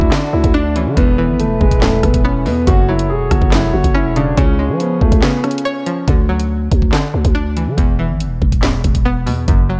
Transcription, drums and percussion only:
0.01 kick medium
0.12 snare loud
0.12 clap medium
0.12 closed hi-hat medium
0.44 kick medium
0.44 closed hi-hat medium
0.76 closed hi-hat medium
0.97 kick loud
0.97 closed hi-hat medium
1.40 closed hi-hat medium
1.61 kick loud
1.71 kick medium
1.71 closed hi-hat medium
1.82 snare loud
1.82 clap medium
2.03 kick medium
2.03 cross-stick medium
2.03 closed hi-hat medium
2.14 kick medium
2.14 closed hi-hat medium
2.46 open hi-hat medium
2.67 kick loud
2.67 closed hi-hat medium
2.99 closed hi-hat medium
3.31 kick loud
3.31 cross-stick loud
3.31 closed hi-hat medium
3.42 kick medium
3.52 snare loud
3.52 clap medium
3.52 closed hi-hat medium
3.84 kick medium
3.84 closed hi-hat medium
4.16 closed hi-hat medium
4.37 kick loud
4.37 closed hi-hat medium
4.80 closed hi-hat medium
5.01 kick loud
5.12 kick medium
5.12 closed hi-hat medium
5.22 snare loud
5.22 clap medium
5.44 cross-stick medium
5.44 closed hi-hat soft
5.51 closed hi-hat medium
5.58 closed hi-hat medium
5.86 closed hi-hat medium
6.08 kick loud
6.08 closed hi-hat medium
6.40 closed hi-hat medium
6.71 kick loud
6.71 closed hi-hat medium
6.82 kick medium
6.93 snare loud
6.93 clap medium
6.93 closed hi-hat medium
7.25 kick medium
7.25 closed hi-hat medium
7.57 closed hi-hat medium
7.78 kick loud
7.78 closed hi-hat medium
8.20 closed hi-hat medium
8.42 kick loud
8.52 kick medium
8.52 closed hi-hat medium
8.63 snare loud
8.63 clap medium
8.84 kick medium
8.84 closed hi-hat medium
8.95 kick medium
8.95 closed hi-hat medium
9.27 open hi-hat medium
9.48 kick loud
9.48 closed hi-hat medium

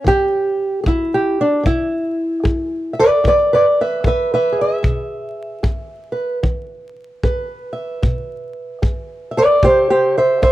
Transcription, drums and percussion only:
0.07 kick medium
0.86 kick medium
1.66 kick medium
2.45 kick medium
3.25 kick medium
4.04 kick medium
4.84 kick medium
5.64 kick medium
6.44 kick medium
7.23 kick medium
8.03 kick medium
8.83 kick medium
9.63 kick medium
10.43 kick medium

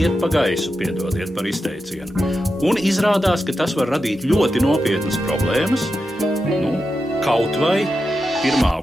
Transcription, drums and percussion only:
0.04 low conga medium
0.04 shaker medium
0.19 shaker soft
0.31 low conga medium
0.31 shaker medium
0.45 shaker soft
0.58 high bongo medium
0.58 shaker medium
0.73 shaker soft
0.84 low bongo medium
0.84 shaker medium
0.99 shaker medium
1.11 high bongo soft
1.11 low conga medium
1.11 shaker medium
1.26 shaker soft
1.38 shaker medium
1.53 low bongo medium
1.53 shaker medium
1.64 high bongo medium
1.64 shaker medium
1.80 shaker soft
1.91 shaker medium
2.07 shaker soft
2.18 low conga medium
2.18 shaker medium
2.33 shaker soft
2.45 low conga medium
2.45 shaker medium
2.60 shaker soft
2.72 high bongo medium
2.72 shaker medium
2.87 shaker medium
2.99 low bongo medium
2.99 shaker medium
3.14 shaker medium
3.25 high bongo soft
3.25 low conga medium
3.25 shaker medium
3.40 shaker medium
3.52 shaker medium
3.67 low bongo medium
3.67 shaker medium
3.78 high bongo medium
3.78 shaker medium
3.94 shaker soft
4.05 shaker medium
4.21 shaker soft
4.33 low conga medium
4.33 shaker medium
4.48 shaker soft
4.59 low conga medium
4.59 shaker medium
4.74 shaker soft
4.86 high bongo medium
4.86 shaker medium
5.01 shaker medium
5.13 low bongo medium
5.13 shaker medium
5.28 shaker medium
5.39 high bongo soft
5.39 low conga medium
5.39 shaker medium
5.55 shaker medium
5.67 shaker medium
5.81 low bongo medium
5.81 shaker medium
5.93 high bongo medium
5.93 shaker medium
6.08 shaker soft
6.20 shaker medium
6.36 shaker soft
8.61 kick loud
8.61 low conga medium
8.61 shaker medium

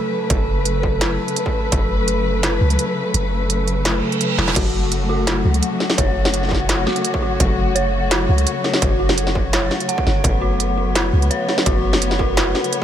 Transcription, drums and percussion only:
0.30 kick loud
0.30 closed hi-hat medium
0.65 closed hi-hat medium
0.83 kick medium
1.01 snare loud
1.01 closed hi-hat medium
1.28 closed hi-hat soft
1.36 closed hi-hat medium
1.46 kick medium
1.72 kick loud
1.72 closed hi-hat medium
2.08 closed hi-hat medium
2.43 snare loud
2.43 closed hi-hat medium
2.70 closed hi-hat soft
2.79 closed hi-hat medium
3.14 closed hi-hat medium
3.50 closed hi-hat medium
3.68 closed hi-hat soft
3.85 snare loud
3.85 closed hi-hat medium
4.12 closed hi-hat soft
4.21 closed hi-hat medium
4.38 snare medium
4.48 snare medium
4.56 kick loud
4.56 closed hi-hat medium
4.56 crash medium
4.92 closed hi-hat medium
5.27 snare loud
5.27 closed hi-hat medium
5.54 closed hi-hat soft
5.63 closed hi-hat medium
5.80 snare medium
5.90 snare medium
5.98 kick loud
5.98 closed hi-hat medium
6.25 snare medium
6.34 closed hi-hat medium
6.43 snare soft
6.49 kick medium
6.49 snare soft
6.55 snare soft
6.69 snare loud
6.69 closed hi-hat medium
6.87 snare medium
6.96 closed hi-hat soft
7.05 closed hi-hat medium
7.14 kick medium
7.40 kick loud
7.40 closed hi-hat medium
7.76 closed hi-hat medium
8.11 snare loud
8.11 closed hi-hat medium
8.38 closed hi-hat soft
8.47 closed hi-hat medium
8.64 snare soft
8.74 snare medium
8.82 kick loud
8.82 closed hi-hat medium
9.09 snare medium
9.18 closed hi-hat medium
9.27 snare soft
9.35 kick medium
9.53 snare loud
9.53 closed hi-hat medium
9.71 snare medium
9.80 closed hi-hat soft
9.89 closed hi-hat medium
9.98 kick medium
10.07 snare soft
10.24 kick loud
10.24 closed hi-hat medium
10.60 closed hi-hat medium
10.95 snare loud
10.95 closed hi-hat medium
11.22 closed hi-hat soft
11.31 closed hi-hat medium
11.49 snare soft
11.58 snare medium
11.66 kick loud
11.66 closed hi-hat medium
11.93 snare medium
12.02 closed hi-hat medium
12.11 snare medium
12.19 kick medium
12.37 snare loud
12.37 closed hi-hat medium
12.55 snare medium
12.64 closed hi-hat soft
12.73 closed hi-hat medium

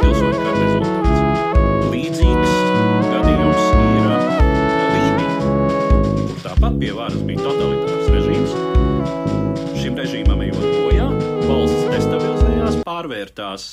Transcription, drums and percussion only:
0.03 kick medium
0.32 snare soft
0.44 snare soft
0.54 snare soft
0.83 snare soft
1.04 kick medium
1.04 snare soft
1.34 snare soft
1.55 kick medium
1.81 snare soft
2.02 snare soft
2.12 snare soft
2.22 kick medium
2.51 snare soft
2.63 snare soft
2.74 snare soft
3.02 snare soft
3.23 kick medium
3.23 snare soft
3.52 snare soft
3.73 kick medium
3.98 snare soft
4.19 snare soft
4.29 snare soft
4.40 kick medium
4.54 snare soft
4.68 snare soft
4.78 snare soft
4.89 snare soft
5.03 snare soft
5.17 snare soft
5.28 snare soft
5.39 snare soft
5.68 snare soft
5.79 snare soft
5.90 kick medium
6.03 snare soft
6.16 snare soft
6.27 snare soft
6.37 snare soft
6.47 snare soft
6.57 kick medium
6.85 snare soft
7.08 snare soft
7.37 snare soft
7.49 snare soft
7.59 snare soft
7.87 snare soft
8.08 kick medium
8.33 snare soft
8.44 snare soft
8.55 snare soft
8.75 kick medium
9.05 snare soft
9.27 snare soft
9.55 snare soft
9.65 snare soft
9.76 snare soft
10.04 snare soft
10.25 kick medium
10.52 snare soft
10.60 snare soft
10.72 snare soft
10.91 kick medium
11.19 snare soft
11.41 snare soft
11.69 snare soft
11.80 snare soft
11.91 snare soft
12.19 snare soft
12.40 kick medium
12.66 snare soft
12.75 snare soft

